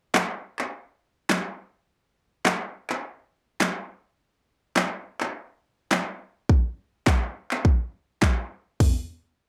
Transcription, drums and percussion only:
0.14 snare medium
0.14 clap loud
0.59 clap medium
1.30 snare medium
1.30 clap loud
2.45 snare medium
2.45 clap loud
2.90 clap medium
3.60 snare medium
3.60 clap loud
4.76 snare medium
4.76 clap loud
5.20 clap medium
5.91 snare medium
5.91 clap loud
6.49 kick loud
7.07 kick loud
7.07 snare medium
7.07 clap loud
7.51 clap medium
7.65 kick loud
8.22 kick loud
8.22 snare medium
8.22 clap loud
8.80 kick loud
8.80 floor tom loud
8.80 open hi-hat medium

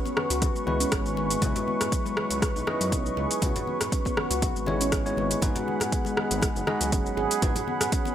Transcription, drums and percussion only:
0.05 muted conga medium
0.05 shaker soft
0.17 cross-stick medium
0.17 high conga medium
0.30 closed hi-hat soft
0.30 shaker medium
0.42 kick loud
0.42 closed hi-hat medium
0.42 muted conga soft
0.42 high conga loud
0.42 shaker medium
0.56 shaker soft
0.67 muted conga soft
0.67 high conga medium
0.80 closed hi-hat soft
0.80 shaker medium
0.92 kick loud
0.92 cross-stick loud
0.92 closed hi-hat medium
0.92 shaker medium
1.06 shaker soft
1.17 muted conga soft
1.30 closed hi-hat soft
1.30 shaker medium
1.42 kick loud
1.42 closed hi-hat medium
1.42 high conga medium
1.42 low conga loud
1.42 shaker medium
1.56 closed hi-hat soft
1.56 muted conga medium
1.56 low conga loud
1.56 shaker soft
1.68 high conga medium
1.81 cross-stick medium
1.81 closed hi-hat soft
1.81 muted conga soft
1.81 low conga medium
1.81 shaker medium
1.92 kick loud
1.92 closed hi-hat soft
1.92 shaker medium
2.06 muted conga soft
2.06 shaker soft
2.17 cross-stick loud
2.17 high conga medium
2.31 closed hi-hat soft
2.31 shaker medium
2.42 kick loud
2.42 cross-stick medium
2.42 closed hi-hat medium
2.42 muted conga soft
2.42 shaker medium
2.56 shaker soft
2.67 cross-stick medium
2.67 muted conga medium
2.67 high conga medium
2.81 closed hi-hat soft
2.81 shaker medium
2.92 kick loud
2.92 closed hi-hat medium
2.92 muted conga soft
2.92 shaker medium
3.06 shaker soft
3.17 muted conga soft
3.31 closed hi-hat soft
3.31 shaker medium
3.42 kick loud
3.42 closed hi-hat medium
3.42 high conga medium
3.42 low conga medium
3.42 shaker medium
3.56 closed hi-hat soft
3.56 muted conga soft
3.56 low conga medium
3.56 shaker soft
3.67 high conga medium
3.81 cross-stick medium
3.81 closed hi-hat soft
3.81 muted conga soft
3.81 low conga medium
3.81 shaker medium
3.92 kick loud
3.92 closed hi-hat medium
3.92 shaker medium
4.05 kick medium
4.05 muted conga soft
4.05 shaker soft
4.17 cross-stick medium
4.17 high conga medium
4.31 closed hi-hat soft
4.31 shaker medium
4.42 kick loud
4.42 closed hi-hat medium
4.42 muted conga soft
4.42 high conga loud
4.42 shaker medium
4.56 shaker soft
4.66 muted conga soft
4.66 high conga medium
4.81 closed hi-hat soft
4.81 shaker medium
4.92 kick loud
4.92 cross-stick medium
4.92 closed hi-hat medium
4.92 muted conga soft
4.92 shaker medium
5.06 shaker soft
5.17 muted conga soft
5.17 high conga medium
5.31 closed hi-hat soft
5.31 shaker medium
5.42 kick loud
5.42 closed hi-hat medium
5.42 high conga medium
5.42 low conga medium
5.42 shaker medium
5.55 closed hi-hat soft
5.55 muted conga soft
5.55 low conga medium
5.55 shaker soft
5.68 high conga medium
5.80 cross-stick medium
5.80 closed hi-hat soft
5.80 muted conga soft
5.80 low conga medium
5.80 shaker medium
5.92 kick loud
5.92 closed hi-hat medium
5.92 shaker medium
6.05 muted conga soft
6.05 shaker soft
6.17 cross-stick medium
6.17 high conga medium
6.31 closed hi-hat soft
6.31 shaker medium
6.42 kick loud
6.42 cross-stick medium
6.42 closed hi-hat medium
6.42 muted conga soft
6.42 shaker medium
6.56 shaker soft
6.67 cross-stick medium
6.67 muted conga soft
6.67 high conga loud
6.81 closed hi-hat soft
6.81 shaker medium
6.92 kick loud
6.92 closed hi-hat medium
6.92 muted conga soft
6.92 shaker medium
7.06 shaker soft
7.17 muted conga soft
7.31 closed hi-hat soft
7.31 shaker medium
7.42 kick loud
7.42 closed hi-hat medium
7.42 high conga medium
7.42 low conga medium
7.42 shaker medium
7.55 closed hi-hat soft
7.55 muted conga medium
7.55 low conga medium
7.55 shaker soft
7.68 high conga medium
7.80 cross-stick medium
7.80 closed hi-hat soft
7.80 muted conga soft
7.80 low conga medium
7.80 shaker medium
7.92 kick loud
7.92 closed hi-hat medium
7.92 shaker medium
8.05 muted conga soft
8.05 shaker soft

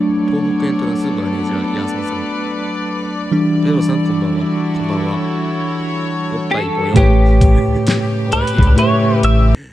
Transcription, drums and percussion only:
6.96 kick loud
6.96 closed hi-hat medium
7.41 kick loud
7.41 closed hi-hat medium
7.87 snare loud
7.87 closed hi-hat medium
8.32 closed hi-hat medium
8.47 closed hi-hat medium
8.58 kick loud
8.63 closed hi-hat soft
8.78 closed hi-hat medium
9.23 closed hi-hat medium

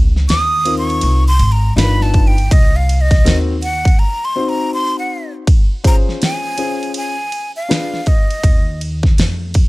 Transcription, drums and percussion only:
0.16 snare soft
0.29 snare loud
0.29 hi-hat pedal medium
0.29 ride medium
0.65 ride medium
0.90 ride soft
1.01 ride medium
1.39 ride medium
1.78 snare loud
1.78 hi-hat pedal medium
1.78 ride medium
2.01 snare soft
2.14 kick medium
2.14 ride soft
2.38 ride soft
2.51 kick loud
2.51 ride medium
2.89 ride medium
3.11 kick medium
3.11 snare soft
3.11 ride soft
3.26 snare loud
3.26 hi-hat pedal medium
3.26 ride medium
3.62 ride medium
3.85 kick medium
3.85 ride soft
5.47 kick loud
5.47 ride medium
5.84 kick medium
5.84 ride medium
6.09 snare soft
6.22 snare loud
6.22 hi-hat pedal medium
6.22 ride medium
6.58 ride medium
6.83 ride soft
6.94 ride medium
7.32 ride medium
7.71 snare loud
7.71 hi-hat pedal medium
7.71 ride medium
7.94 snare soft
8.06 kick medium
8.06 ride medium
8.30 ride soft
8.44 kick loud
8.44 ride medium
8.81 ride medium
9.03 kick medium
9.03 snare soft
9.18 snare loud
9.18 hi-hat pedal soft
9.18 ride medium
9.54 kick medium
9.54 ride medium

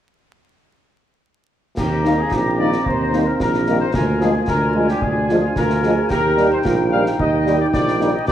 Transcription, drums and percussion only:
1.77 concert bass drum medium
1.77 snare medium
1.77 crash soft
2.05 snare soft
2.31 concert bass drum medium
2.31 snare medium
2.72 snare soft
2.86 concert bass drum medium
3.13 snare soft
3.40 concert bass drum medium
3.40 snare medium
3.54 snare soft
3.67 snare soft
3.94 concert bass drum medium
3.94 snare medium
4.21 snare soft
4.48 concert bass drum medium
4.48 snare medium
4.89 snare soft
5.02 concert bass drum medium
5.29 snare soft
5.56 concert bass drum medium
5.56 snare medium
5.70 snare soft
5.83 snare soft
6.10 concert bass drum medium
6.10 snare medium
6.10 crash soft
6.37 snare soft
6.65 concert bass drum medium
6.65 snare medium
7.06 snare soft
7.19 concert bass drum medium
7.47 snare soft
7.73 concert bass drum medium
7.73 snare medium
7.88 snare medium
8.01 snare soft
8.28 concert bass drum medium
8.28 snare medium

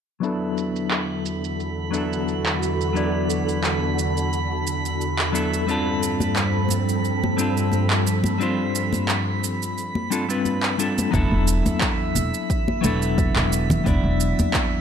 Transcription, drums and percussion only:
0.23 shaker soft
0.58 shaker medium
0.76 shaker soft
0.91 clap medium
0.91 shaker soft
1.26 shaker medium
1.44 shaker soft
1.60 shaker soft
1.94 shaker medium
2.13 shaker soft
2.28 shaker soft
2.46 clap medium
2.63 shaker medium
2.81 shaker soft
2.96 shaker soft
3.30 shaker medium
3.49 shaker soft
3.64 clap medium
3.64 shaker soft
3.99 shaker medium
4.17 shaker soft
4.33 shaker soft
4.67 shaker medium
4.85 shaker soft
5.01 shaker soft
5.19 clap medium
5.35 shaker medium
5.54 shaker soft
5.69 shaker soft
6.03 shaker medium
6.20 high conga medium
6.20 shaker soft
6.36 clap medium
6.36 shaker soft
6.69 high conga medium
6.69 shaker medium
6.89 shaker soft
7.05 shaker soft
7.24 high conga medium
7.39 shaker medium
7.57 shaker soft
7.72 high conga medium
7.72 shaker soft
7.90 clap medium
8.07 shaker medium
8.24 high conga medium
8.24 shaker soft
8.41 shaker soft
8.75 shaker medium
8.93 high conga medium
8.93 shaker soft
9.08 clap medium
9.08 shaker soft
9.44 shaker medium
9.62 shaker soft
9.78 shaker soft
9.95 high conga medium
10.12 shaker medium
10.30 shaker soft
10.45 high conga medium
10.45 shaker soft
10.63 clap medium
10.79 shaker medium
10.98 high conga medium
10.98 shaker soft
11.14 kick loud
11.14 shaker soft
11.47 shaker medium
11.66 high conga medium
11.66 shaker soft
11.81 kick loud
11.81 clap medium
11.81 shaker soft
12.16 high conga medium
12.16 shaker medium
12.34 shaker soft
12.50 kick medium
12.50 shaker soft
12.68 high conga medium
12.84 shaker medium
13.02 shaker soft
13.18 kick loud
13.18 high conga medium
13.18 shaker soft
13.36 clap medium
13.52 shaker medium
13.70 high conga medium
13.70 low conga medium
13.70 shaker soft
13.86 kick loud
13.86 shaker soft
14.20 shaker medium
14.39 high conga medium
14.39 shaker soft
14.54 kick loud
14.54 clap medium
14.54 shaker soft

